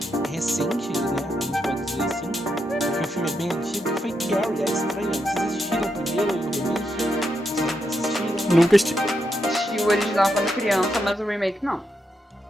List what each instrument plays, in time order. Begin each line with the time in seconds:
Already playing: string section G2 F3 A#4
0.01 open hi-hat, shaker
0.13 grand piano A#3 D4 F4 G4, supersaw synth D4 F4 G4 A#4 D5, shaker
0.25 kick, shaker
0.36 grand piano A#3 D4 F4 A#4, shaker
0.48 open hi-hat, shaker
0.60 supersaw synth D4 F4 G4 A#4 D5, shaker
0.71 grand piano A#3 D4 F4 G4, kick, shaker
0.83 shaker
0.94 grand piano A#3 D4 F4 G4, supersaw synth D4 F4 G4 A#4 G5, open hi-hat, shaker
1.07 shaker
1.18 kick, shaker
1.29 grand piano A#3 D4 F4 G4, supersaw synth D4 F4 G4 A#4 F5, shaker
1.41 open hi-hat, shaker
1.53 flute G5, shaker
1.64 grand piano A#3 D4 F4 G4, supersaw synth D4 F4 G4 A#4 D5, flute G5, kick, shaker
1.77 shaker
1.88 open hi-hat, shaker
1.99 grand piano A#3 D4 F4 G4, supersaw synth D4 F4 G4 A#4 D5, flute F5, shaker
2.11 flute F5, kick, shaker
2.22 grand piano A#3 D4 F4 A#4, shaker
2.34 open hi-hat, shaker
2.46 supersaw synth D4 F4 G4 A#4 D5, shaker
2.57 grand piano A#3 D4 F4 G4, kick, shaker
2.69 flute D5, shaker
2.80 grand piano A#3 D4 F4 G4, supersaw synth D4 F4 G4 A#4 G5, flute D5, open hi-hat, shaker
2.92 flute D5, shaker
3.04 kick, shaker
3.15 grand piano A#3 D4 F4 G4, supersaw synth D4 F4 G4 A#4 F5, shaker
3.27 open hi-hat, shaker
3.40 shaker
3.50 string section G3 D#4, grand piano A#3 D#4 F4 G4, supersaw synth D#4 F4 G4 A#4 D#5, kick, shaker
3.63 shaker
3.74 open hi-hat, shaker
3.85 grand piano A#3 D#4 F4 G4, supersaw synth D#4 F4 G4 A#4 D#5, shaker
3.97 kick, shaker
4.08 grand piano A#3 D#4 F4 C5, shaker
4.20 open hi-hat, shaker
4.32 supersaw synth D#4 F4 G4 A#4 D#5, shaker
4.43 grand piano A#3 D#4 F4 G4, kick, shaker
4.56 shaker
4.66 grand piano A#3 D#4 F4 G4, supersaw synth D#4 F4 G4 A#4 G5, open hi-hat, shaker
4.79 shaker
4.90 kick, shaker
5.01 grand piano A#3 D#4 F4 G4, supersaw synth D#4 F4 G4 A#4 F5, shaker
5.13 open hi-hat, shaker
5.25 flute G5, shaker
5.36 grand piano A#3 D#4 F4 G4, supersaw synth D#4 F4 G4 A#4 D#5, flute G5, kick, shaker
5.49 shaker
5.60 open hi-hat, shaker
5.71 grand piano A#3 D#4 F4 G4, supersaw synth D#4 F4 G4 A#4 D#5, flute F5, shaker
5.83 flute F5, kick, shaker
5.94 grand piano A#3 D#4 F4 C5, shaker
6.06 open hi-hat, shaker
6.18 supersaw synth D#4 F4 G4 A#4 D#5, shaker
6.29 grand piano A#3 D#4 F4 G4, kick, shaker
6.42 shaker
6.53 open hi-hat, shaker
6.64 grand piano A#3 D#4 F4 G4, shaker
6.76 supersaw synth D#4 F4 G4 A#4 G5, kick, shaker
6.88 shaker
6.99 grand piano A#3 D#4 F4 A#4, open hi-hat, shaker
7.12 shaker
7.22 string section C3 A#3, grand piano A#3 C4 D#4 G4, supersaw synth D#4 A#4 D#5, kick, clap, closed hi-hat, riser, shaker
7.35 shaker
7.46 open hi-hat, shaker
7.57 grand piano A#3 C4 D#4 G4, supersaw synth D#4 G4 A#4 C5 D#5, closed hi-hat, shaker
7.69 kick, clap, closed hi-hat, shaker
7.80 grand piano A#3 C4 D#4 A#4, shaker
7.92 open hi-hat, shaker
8.04 supersaw synth D#4 G4 A#4 C5 D#5, closed hi-hat, shaker
8.15 grand piano A#3 C4 D#4 G4, supersaw synth D#4 G4 A#4 C5 D#5, kick, clap, closed hi-hat, shaker
8.28 shaker
8.39 open hi-hat, shaker
8.50 grand piano A#3 C4 D#4 G4, supersaw synth D#4 G4 A#4 C5 D#5, closed hi-hat, shaker
8.62 kick, clap, closed hi-hat, shaker
8.73 grand piano A#3 C4 D#4 A#4, closed hi-hat, shaker
8.85 open hi-hat, shaker
8.97 supersaw synth D#4 G4 A#4 C5 D#5, flute G5, closed hi-hat, shaker
9.08 grand piano A#3 C4 D#4 G4, supersaw synth D#4 G4 A#4 D#5, flute G5, kick, clap, closed hi-hat, shaker
9.21 shaker
9.32 open hi-hat, shaker
9.43 grand piano A#3 C4 D#4 G4, supersaw synth D#4 G4 A#4 C5 D#5, flute F5, closed hi-hat, shaker
9.55 flute F5, kick, clap, closed hi-hat, shaker
9.66 grand piano A#3 C4 D#4 A#4, shaker
9.78 open hi-hat, shaker
9.90 supersaw synth D#4 G4 A#4 C5 D#5, closed hi-hat, shaker
10.01 grand piano A#3 C4 D#4 G4, supersaw synth D#4 G4 D#5, kick, clap, closed hi-hat, shaker
10.13 flute D5, shaker
10.25 flute D5, open hi-hat, shaker
10.36 grand piano A#3 C4 D#4 G4, supersaw synth D#4 G4 A#4 C5 D#5, flute D5, closed hi-hat, shaker
10.48 kick, clap, closed hi-hat, shaker
10.59 grand piano A#3 C4 D#4 A#4, closed hi-hat, shaker
10.71 open hi-hat, shaker
10.83 supersaw synth D#4 G4 A#4 C5 D#5, closed hi-hat, shaker
10.94 string section D2 F4, grand piano A3 C4 D4 G4, supersaw synth D4 G4 A4 C5 D5, kick, clap, closed hi-hat, shaker
11.07 shaker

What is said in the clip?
recente, né? A gente pode dizer assim. Porque o filme é bem antigo, que foi Carrie, a Estranha. Vocês assistiram o primeiro e o remake? Vocês nunca assistiram? Nunca assisti. Assisti o original quando criança, mas o remake não.